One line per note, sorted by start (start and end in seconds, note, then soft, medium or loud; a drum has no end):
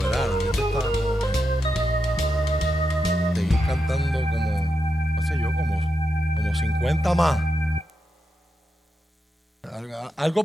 0.00 0.12 C2 medium
0.00 ride soft
0.04 0.14 C5 medium
0.13 0.52 F1 medium
0.13 0.51 A#4 medium
0.13 kick soft
0.13 ride medium
0.40 ride soft
0.53 0.91 G1 medium
0.53 kick soft
0.53 hi-hat pedal soft
0.53 ride medium
0.58 0.71 G#4 medium
0.72 0.81 G#4 medium
0.80 1.23 A#4 medium
0.80 ride soft
0.94 1.32 G#1 medium
0.94 kick soft
0.94 ride soft
1.21 1.60 C5 medium
1.21 ride soft
1.34 1.74 C2 medium
1.34 kick soft
1.34 hi-hat pedal soft
1.34 ride soft
1.62 3.33 D#5 medium
1.62 ride soft
1.76 2.16 A#1 medium
1.76 kick soft
1.76 ride soft
2.04 ride soft
2.17 2.59 D2 medium
2.17 kick soft
2.17 hi-hat pedal medium
2.17 ride medium
2.47 ride soft
2.61 3.03 D#2 medium
2.61 kick soft
2.61 ride soft
2.90 ride soft
3.04 3.48 F2 medium
3.04 kick soft
3.04 hi-hat pedal soft
3.04 ride soft
3.35 ride soft
3.50 7.78 D#2 medium
3.50 7.81 G5 medium
3.50 kick soft
3.50 crash medium
3.81 cymbal swell soft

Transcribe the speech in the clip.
¿verdad? El ambiente estaba como que seguir cantando como, no sé yo, como, como 50 más. Algo